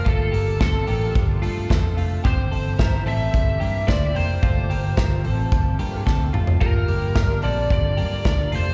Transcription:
0.05 0.29 G1 loud
0.05 6.58 C3 medium
0.05 2.23 F3 medium
0.05 0.32 A3 medium
0.05 2.23 D4 medium
0.05 0.33 F4 medium
0.05 2.23 F4 medium
0.05 2.23 A4 medium
0.05 0.58 A4 medium
0.05 kick loud
0.05 closed hi-hat medium
0.32 0.56 G1 loud
0.32 0.60 A#3 medium
0.32 0.59 G4 medium
0.32 open hi-hat medium
0.60 0.83 G1 medium
0.60 0.87 C4 medium
0.60 0.87 A4 medium
0.60 1.12 A4 medium
0.60 kick loud
0.60 snare loud
0.60 closed hi-hat medium
0.87 1.11 A1 medium
0.87 1.39 A#3 medium
0.87 1.39 G4 medium
0.87 open hi-hat medium
1.15 1.38 G1 loud
1.15 kick loud
1.15 closed hi-hat medium
1.42 1.65 G2 medium
1.42 1.70 A3 medium
1.42 1.69 F4 medium
1.42 open hi-hat medium
1.69 1.93 F2 medium
1.69 1.97 C4 medium
1.69 1.97 A4 medium
1.69 kick loud
1.69 snare loud
1.69 closed hi-hat medium
1.97 2.19 F1 medium
1.97 2.24 A3 medium
1.97 2.24 F4 medium
1.97 open hi-hat medium
2.24 2.47 G1 loud
2.24 4.41 E3 medium
2.24 4.41 G3 medium
2.24 2.51 C4 medium
2.24 4.41 E4 medium
2.24 2.51 G4 loud
2.24 8.73 G4 medium
2.24 3.10 C5 medium
2.24 kick loud
2.24 closed hi-hat medium
2.51 2.74 G1 loud
2.51 2.79 C4 medium
2.51 2.78 A4 medium
2.51 open hi-hat medium
2.79 3.01 G1 loud
2.79 3.06 E4 medium
2.79 3.06 A#4 medium
2.79 kick loud
2.79 snare loud
2.79 closed hi-hat medium
3.06 3.28 A1 loud
3.06 3.58 C4 medium
3.06 3.57 A4 medium
3.06 3.88 E5 loud
3.06 open hi-hat medium
3.34 3.56 G1 loud
3.34 kick loud
3.34 closed hi-hat medium
3.60 3.83 G2 medium
3.60 3.88 A#3 medium
3.60 3.87 G4 medium
3.60 open hi-hat medium
3.88 4.11 D2 medium
3.88 4.16 E4 medium
3.88 4.15 C5 medium
3.88 4.13 D5 loud
3.88 kick loud
3.88 snare loud
3.88 closed hi-hat medium
4.15 4.38 F1 medium
4.15 4.43 A#3 medium
4.15 4.42 G4 medium
4.15 6.03 C5 medium
4.15 open hi-hat medium
4.43 4.65 G1 loud
4.43 8.73 G3 medium
4.43 6.59 A3 medium
4.43 4.70 A3 medium
4.43 4.70 F4 loud
4.43 8.73 F4 medium
4.43 kick loud
4.43 closed hi-hat medium
4.70 4.92 G1 loud
4.70 4.98 A#3 medium
4.70 4.97 G4 medium
4.70 open hi-hat medium
4.97 5.20 G1 loud
4.97 5.25 F4 medium
4.97 5.24 A#4 medium
4.97 kick loud
4.97 snare loud
4.97 closed hi-hat medium
5.24 5.47 A1 medium
5.24 5.77 C4 medium
5.24 5.76 A4 medium
5.24 open hi-hat medium
5.52 5.75 G1 loud
5.52 kick loud
5.52 closed hi-hat medium
5.79 6.02 G2 loud
5.79 6.06 A#3 medium
5.79 6.05 G4 medium
5.79 open hi-hat medium
6.06 6.29 D2 medium
6.06 6.34 C4 medium
6.06 6.34 A4 medium
6.06 kick loud
6.06 snare medium
6.33 6.57 F1 medium
6.33 6.61 A3 medium
6.33 6.59 F4 medium
6.33 mid tom medium
6.47 floor tom loud
6.61 6.83 G1 loud
6.61 8.73 D3 medium
6.61 6.88 A#3 medium
6.61 8.73 A#3 medium
6.61 6.88 F4 loud
6.61 8.73 G4 loud
6.61 7.46 A#4 medium
6.61 kick loud
6.61 closed hi-hat medium
6.88 7.12 G1 loud
6.88 7.16 A#3 medium
6.88 7.15 G4 medium
6.88 open hi-hat medium
7.15 7.38 G1 loud
7.15 7.43 D4 medium
7.15 7.42 A#4 medium
7.15 kick loud
7.15 snare loud
7.15 closed hi-hat medium
7.42 7.66 A#1 medium
7.42 7.95 C4 medium
7.42 7.94 A4 medium
7.42 7.69 D5 medium
7.42 open hi-hat medium
7.70 7.99 G1 loud
7.70 8.56 D5 loud
7.70 kick loud
7.70 closed hi-hat medium
7.97 8.20 G2 loud
7.97 8.25 A#3 medium
7.97 8.25 G4 medium
7.97 open hi-hat medium
8.25 8.48 D2 medium
8.25 8.52 D4 medium
8.25 8.52 A#4 medium
8.25 kick loud
8.25 snare loud
8.25 closed hi-hat medium
8.52 8.73 F1 medium
8.52 8.73 A3 medium
8.52 8.73 F4 medium
8.52 8.73 C5 loud
8.52 open hi-hat medium

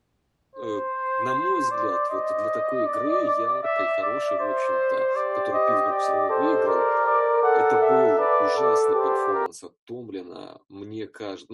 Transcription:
0.55 1.72 C5 medium
1.71 2.09 D5 medium
2.10 2.87 D#5 medium
2.86 3.62 D5 medium
3.63 4.01 E5 medium
4.02 4.39 D5 medium
4.40 5.17 C5 medium
5.16 6.26 G4 medium
5.16 5.53 D5 medium
5.53 5.91 D#5 medium
5.91 6.29 D5 medium
6.29 6.67 A4 medium
6.29 6.67 C5 medium
6.67 7.42 A#4 loud
6.67 7.05 D5 medium
7.06 7.42 D5 medium
7.43 8.21 A4 medium
7.43 7.80 F#5 medium
7.81 8.18 E5 medium
8.19 8.56 B4 medium
8.19 8.67 D5 medium
8.57 8.94 A4 medium
8.95 9.46 G4 medium
8.95 9.30 C5 medium
9.33 9.46 A#4 medium

